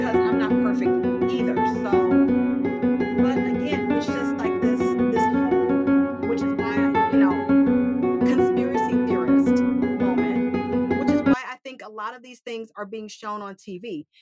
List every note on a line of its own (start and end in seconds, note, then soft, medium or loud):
0.14 0.25 F#4 medium
0.32 0.43 C#4 medium
0.50 0.72 B3 medium
0.85 0.96 F#4 soft
1.03 1.14 B3 soft
1.21 1.32 F#4 medium
1.39 1.50 B3 soft
1.56 1.67 A4 medium
1.74 1.85 B3 soft
1.92 2.03 F#4 medium
2.11 2.22 C#4 medium
2.28 2.50 B3 medium
2.65 2.75 G#4 medium
2.82 2.93 B3 soft
3.00 3.11 G#4 medium
3.18 3.29 B3 medium
3.36 3.47 G#4 medium
3.54 3.65 B3 soft
3.72 3.83 G#4 medium
3.90 4.01 D4 medium
4.08 4.30 C#4 medium
4.44 4.55 F#4 medium
4.62 4.73 B3 soft
4.80 4.91 F#4 medium
4.99 5.09 B3 medium
5.16 5.27 A4 medium
5.34 5.45 C#4 soft
5.51 5.62 F#4 medium
5.69 5.80 C#4 medium
5.87 6.09 C#4 medium
6.23 6.34 G#4 soft
6.41 6.52 C#4 medium
6.58 6.70 G#4 medium
6.77 6.88 C#4 medium
6.94 7.06 A4 medium
7.12 7.23 C#4 soft
7.30 7.41 G#4 medium
7.49 7.60 C#4 medium
7.66 7.88 B3 medium
8.03 8.14 F#4 soft
8.21 8.32 B3 soft
8.38 8.49 F#4 medium
8.57 8.68 B3 soft
8.74 8.85 A4 medium
8.92 9.03 B3 soft
9.10 9.21 F#4 medium
9.28 9.39 C#4 medium
9.46 9.68 B3 medium
9.82 9.93 G#4 medium
10.00 10.11 B3 medium
10.18 10.29 G#4 medium
10.35 10.47 B3 medium
10.54 10.65 G#4 medium
10.72 10.83 B3 medium
10.91 11.01 G#4 medium
11.08 11.19 D4 medium
11.26 11.34 C#4 medium